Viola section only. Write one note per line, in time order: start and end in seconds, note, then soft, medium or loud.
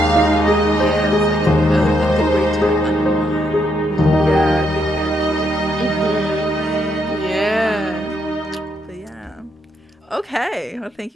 0.00 0.94 G#3 soft
0.00 0.94 D#4 soft
0.96 2.00 G#3 soft
0.96 2.00 D#4 soft
2.02 3.27 G#3 soft
2.02 3.26 D#4 soft
3.29 3.96 G#3 soft
3.29 3.96 D#4 soft
3.97 8.49 G3 soft
3.97 8.49 D#4 soft